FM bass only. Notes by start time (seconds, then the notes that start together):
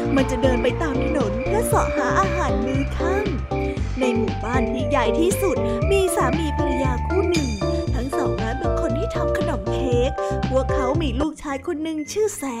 0.05 A#1
0.18 A#1
0.44 A1
0.69 A#1
0.95 C2
1.20 A#1
1.46 A#1
1.72 C2
2.10 C2
2.23 C2
2.49 A#1
2.74 C2
3.00 D2
3.26 C2
3.51 C2
3.77 G1
4.15 G1
4.28 G1
4.54 F1
4.79 G1
5.05 A1
5.31 G1
5.56 G1
5.82 D2
6.21 D2
6.33 D2
6.59 C2
6.85 D2
7.10 E2
7.36 D2
7.61 D2
7.87 A#1
8.26 A#1
8.38 A#1
8.64 A1
8.90 A#1
9.15 C2
9.41 A#1
9.67 A#1
9.92 C2
10.31 C2
10.43 C2
10.69 A#1
10.95 C2
11.20 D2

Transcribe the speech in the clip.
มันจะเดินไปตามถนนเพื่อเสาะหาอาหารมื้อค่ำในหมู่บ้านที่ใหญ่ที่สุดมีสามีภรรยาคู่หนึ่งทั้งสองนั้นเป็นคนที่ทำขนมเค้กพวกเขามีลูกชายคนหนึ่งชื่อแซ